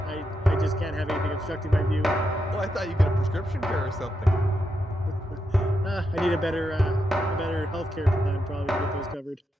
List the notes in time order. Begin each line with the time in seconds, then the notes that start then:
0.16 darbuka ka
0.30 darbuka ka
0.46 darbuka dum
1.10 darbuka tek
1.73 darbuka dum
2.05 darbuka tek
2.68 darbuka ka
2.85 darbuka ka
3.00 darbuka dum
3.63 darbuka tek
4.27 darbuka dum
4.43 darbuka ka
4.91 darbuka ka
5.06 darbuka ka
5.22 darbuka ka
5.38 darbuka ka
5.54 darbuka dum
5.87 darbuka ka
6.18 darbuka tek
6.34 darbuka ka
6.79 darbuka dum
7.11 darbuka tek
7.74 darbuka ka
7.90 darbuka ka
8.06 darbuka dum
8.69 darbuka tek